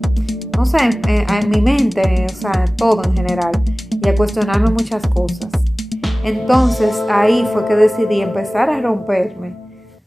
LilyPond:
<<
  \new Staff \with { instrumentName = "Analog synth pad" } { \time 4/4 \key a \minor \tempo 4 = 120 <f' a' d''>1~ | <f' a' d''>1~ | <f' a' d''>1 | <a a' c'' e''>1~ |
<a a' c'' e''>1 | }
  \new Staff \with { instrumentName = "Synth arpeggio sound" } { \time 4/4 \key a \minor r16 a16 a16 r16 a16 a16 r16 a16 a16 r16 a16 a16 r16 a16 a16 r16 | a16 a16 r16 a16 a16 r16 a16 a16 r16 a16 a16 r16 a16 a16 r16 a16 | a16 r16 a16 a16 r16 a16 a16 r16 a16 a16 r16 a16 a16 r16 a16 a16 | a16 r8. a16 r2 r8. |
r1 | }
  \new DrumStaff \with { instrumentName = "Drums" } \drummode { \time 4/4 <hh bd>16 hh16 hho16 hh16 <hh bd>16 hh16 hho16 hh16 <hh bd>16 hh16 <cgl hho>16 hh16 <hh bd>16 hh16 hho16 hh16 | <hh bd>16 hh16 hho16 hh16 <hh bd>16 hh16 hho16 hh16 <hh bd>16 <cgl hh>16 <cgl hho>16 hh16 <hh bd>16 hh16 hho16 hh16 | <hh bd>16 hh16 hho16 hh16 <hh bd>16 <cgl hh>16 hho16 hh16 <hh bd>16 hh16 <cgl hho>16 hh16 <hh bd>16 hh16 hho16 hh16 | <bd sn>4 <cymc bd>4 r4 r4 |
r4 r4 r4 r4 | }
>>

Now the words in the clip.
no sé, eh, mi mente, o sea, todo en general, y a cuestionarme muchas cosas. Entonces ahí fue que decidí empezar a romperme